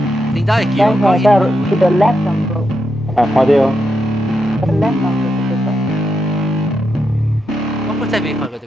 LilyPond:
\new Staff \with { instrumentName = "Distorted electric guitar" } { \clef bass \time 4/4 \key c \mixolydian \tempo 4 = 57 <d, a,>16 <d, a,>16 <c g c'>4 <gis, ees gis>8. <d, a,>16 <d, a,>8 <d, a, d>4 | <d, a,>16 <d, a,>16 <c g c'>4 <gis, ees gis>8. <d, a,>16 <d, a,>8 <d, a, d>4 | }